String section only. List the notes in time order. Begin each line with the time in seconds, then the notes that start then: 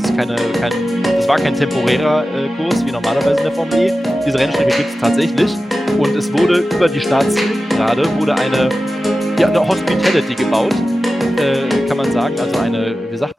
0.04 F#3 A#3 C#4
2.71 F3 C#4
5.38 G#3 C4
8.04 D#3
10.71 F#3 A#3 C#4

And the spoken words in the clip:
ist keine, kein, das war kein temporärer äh, Kurs wie normalerweise in der Formel E. Diese Rennstrecke gibt es tatsächlich und es wurde über die Startzielgerade wurde eine, ja, eine Hospitality gebaut, äh, kann man sagen, also eine, wie sagt